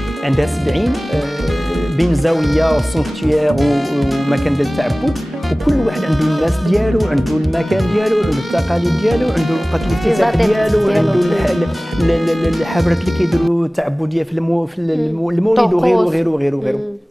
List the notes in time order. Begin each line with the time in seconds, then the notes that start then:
Already playing: G#1 G#3 C#4 F4 G#4 A#4
0.08 A#3, closed hi-hat
0.16 A#3 C#4 G#4, closed hi-hat
0.33 A#1, kick, closed hi-hat
0.42 D#2 G3 C#4 D#4 F4 A#4, muted clean electric guitar stroke, closed hi-hat
0.60 D#2, closed hi-hat
0.69 C#4, kick, closed hi-hat
0.86 C#4 D#4 G4, kick, closed hi-hat
0.95 G4, snare, clap, closed hi-hat
1.12 D#3 C#4 D#4 G4, kick, closed hi-hat
1.22 A#4, muted clean electric guitar stroke, closed hi-hat
1.38 G1 A#3 C#4 D#4 G4, closed hi-hat
1.47 G#1 F#3 G#3 C4 D#4 F#4 G#4, kick, closed hi-hat
1.66 muted clean electric guitar stroke, closed hi-hat
1.74 G#1 A#3, closed hi-hat
1.92 closed hi-hat
2.00 A#1, snare, clap, closed hi-hat
2.18 C4, closed hi-hat
2.26 C4 F#4 G#4 A#4, muted clean electric guitar stroke, open hi-hat
2.44 G#1 G#3, kick, closed hi-hat
2.53 B1 F#3 B3 D#4 A#4, kick, closed hi-hat
2.70 B1 A#3, closed hi-hat
2.79 muted clean electric guitar stroke, kick, snare, closed hi-hat
2.97 A#3 B3 D#4 A#4, kick, closed hi-hat
3.05 G#3, snare, clap, closed hi-hat
3.23 B2, kick, closed hi-hat
3.32 B3 D#4 A#4, muted clean electric guitar stroke, open hi-hat
3.49 G#1 A#3, closed hi-hat
3.58 A#1 F3 G#3 A#3 C#4 F4 G#4, kick, closed hi-hat, crash, tambourine
3.85 muted clean electric guitar stroke, closed hi-hat, tambourine
4.02 A#1 G#3, kick, closed hi-hat
4.11 G#4, muted clean electric guitar stroke, snare, clap, closed hi-hat, tambourine
4.28 A#3
4.37 F2 C#4, kick, open hi-hat, tambourine
4.55 closed hi-hat
4.64 D#2 D#3 G3 A#3 C#4 G4, muted clean electric guitar stroke, closed hi-hat, tambourine
4.90 D#3 C#4 D#4 G4, kick, snare, closed hi-hat, tambourine
5.08 D#4, kick, closed hi-hat
5.16 snare, clap, closed hi-hat, tambourine
5.34 C#4 D#4 G4
5.42 D#2 F4, muted clean electric guitar stroke, closed hi-hat
5.60 G1 A#3 C#4 D#4 G4, closed hi-hat
5.68 G#1 D#3 F#3 G#3 C4 F#4 G#4, kick, closed hi-hat, tambourine
5.86 muted clean electric guitar stroke
5.95 A#3, closed hi-hat, tambourine
6.12 A#1, kick, closed hi-hat
6.21 snare, clap, closed hi-hat, tambourine
6.38 C2 C4
6.48 C2, muted clean electric guitar stroke, kick, open hi-hat, tambourine
6.65 G#3, closed hi-hat
6.74 B1 D#3 F#3 A#3 B3 F#4, closed hi-hat, tambourine
6.92 A#3
7.00 B3 D#4 A#4, muted clean electric guitar stroke, kick, snare, closed hi-hat, tambourine
7.18 B1 A#3, kick, closed hi-hat
7.27 D#2 G#3, snare, clap, closed hi-hat, tambourine
7.44 D#2, kick
7.53 B3 D#4 A#4 B4, muted clean electric guitar stroke, closed hi-hat
7.70 G#1 A#3, closed hi-hat
7.79 A#1 F3 G#3 A#3 C#4 G#4, kick, closed hi-hat, tambourine
8.06 muted clean electric guitar stroke, closed hi-hat, tambourine
8.23 A#1 G#3, kick, closed hi-hat
8.32 A#4, muted clean electric guitar stroke, snare, clap, closed hi-hat, tambourine
8.50 A#3
8.58 F2 C#4, kick, open hi-hat, tambourine
8.76 closed hi-hat
8.84 D#2 D#3 G3 A#3 C#4 F#4 A#4, muted clean electric guitar stroke, closed hi-hat, tambourine
8.93 G4
9.11 D#3 C#4 D#4 G4, kick, snare, closed hi-hat, tambourine
9.28 D#4, kick, closed hi-hat
9.37 F4, snare, clap, closed hi-hat, tambourine
9.54 C#4 D#4 G4
9.63 D#2, muted clean electric guitar stroke, closed hi-hat
9.81 G1 A#3 C#4 D#4 G4, closed hi-hat
9.89 G#1 D#3 F#3 G#3 C4 F#4 G#4, kick, closed hi-hat, tambourine
10.08 muted clean electric guitar stroke
10.16 C4, closed hi-hat, tambourine
10.33 A#1, kick, closed hi-hat
10.43 D#4, snare, clap, closed hi-hat, tambourine
10.60 C2 D#4
10.69 C2, muted clean electric guitar stroke, kick, open hi-hat, tambourine
10.86 C4, closed hi-hat
10.94 B1 C#3 F#3 A#3 B3 D#4 F#4, closed hi-hat, tambourine
11.01 D#3
11.13 B3
11.21 B3 D#4 A#4, muted clean electric guitar stroke, snare, closed hi-hat, tambourine
11.39 B1 A#3, closed hi-hat
11.48 D#2 B3, snare, clap, closed hi-hat, tambourine
11.66 D#2
11.74 B3 D#4 A#4 B4, muted clean electric guitar stroke, open hi-hat
11.91 G#1 A#3, closed hi-hat
12.00 A#1 F3 G#3 A#3 C#4 G#4, kick, closed hi-hat, tambourine
12.27 muted clean electric guitar stroke, closed hi-hat, tambourine
12.44 A#1 G#3, kick, closed hi-hat
12.53 A#4, muted clean electric guitar stroke, snare, clap, closed hi-hat, tambourine
12.71 A#3
12.79 F2 C#4, kick, open hi-hat, tambourine
12.97 closed hi-hat
13.05 D#2 D#3 G3 A#3 C#4 G4 A#4, muted clean electric guitar stroke, closed hi-hat, tambourine
13.32 D#3 C#4 D#4 G4, kick, snare, closed hi-hat, tambourine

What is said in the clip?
عندها 70 آه، بين زاوية وسونكتيير ومكان ديال التعبد وكل واحد عنده الناس ديالو عنده المكان ديالو عنده التقاليد ديالو عنده وقت الافتتاح ديالو عنده الحفلات اللي كيديروا التعبديه في المولد وغيره وغيره وغيره وغيره.